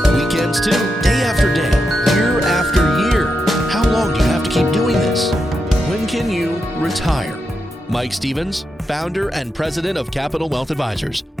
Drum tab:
CC |----------------|----------------|x---------------|
RD |x-x-x-x-x-x-x-x-|x-x-x-x---------|----------------|
HH |p-------------o-|p---------------|----------------|
SD |----o-------o-o-|----o---o-------|------o---------|
T1 |----------------|----------oo----|----------------|
T2 |----------------|------------o---|----------------|
FT |----------------|--------------oo|----------------|
BD |o-----o-o-o-----|o-o---o-o-------|o------o--------|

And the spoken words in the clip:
Weekends too, day after day, year after year. How long do you have to keep doing this? When can you retire? Mike Stevens, founder and president of Capital Wealth Advisors,